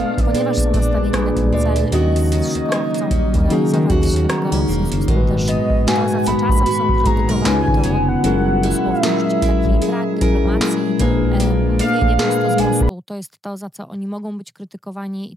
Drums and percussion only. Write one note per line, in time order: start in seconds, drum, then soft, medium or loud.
0.18 kick medium
0.18 closed hi-hat medium
0.35 closed hi-hat medium
0.58 kick medium
0.58 closed hi-hat soft
0.74 kick medium
0.74 closed hi-hat medium
1.14 cross-stick loud
1.14 closed hi-hat medium
1.36 kick medium
1.36 closed hi-hat soft
1.76 closed hi-hat medium
1.92 closed hi-hat medium
2.16 closed hi-hat soft
2.32 closed hi-hat medium
2.55 closed hi-hat soft
2.72 cross-stick loud
2.72 closed hi-hat medium
2.94 closed hi-hat soft
3.11 kick medium
3.11 closed hi-hat medium
3.34 kick loud
3.34 closed hi-hat medium
3.50 closed hi-hat medium
3.74 closed hi-hat soft
3.90 kick medium
3.90 closed hi-hat soft
4.03 closed hi-hat medium
4.16 closed hi-hat medium
4.30 cross-stick loud
4.30 closed hi-hat medium
4.52 closed hi-hat soft
4.92 closed hi-hat medium
5.08 kick loud
5.08 closed hi-hat medium
5.48 closed hi-hat medium
5.70 kick medium
5.88 snare loud
5.88 closed hi-hat medium
6.27 closed hi-hat medium
6.49 kick medium
6.66 closed hi-hat medium
6.89 kick medium
7.06 kick loud
7.06 closed hi-hat medium
7.45 snare loud
7.45 closed hi-hat medium
7.68 kick medium
7.84 closed hi-hat medium
8.24 closed hi-hat medium
8.63 closed hi-hat medium
9.03 snare loud
9.03 closed hi-hat medium
9.42 kick medium
9.42 closed hi-hat medium
9.65 kick medium
9.82 closed hi-hat medium
10.21 kick medium
10.21 closed hi-hat medium
10.61 snare loud
10.61 closed hi-hat medium
10.99 kick loud
10.99 closed hi-hat medium
11.40 closed hi-hat medium
11.79 closed hi-hat medium
12.02 kick medium
12.19 snare loud
12.19 closed hi-hat medium
12.58 closed hi-hat medium
12.81 kick loud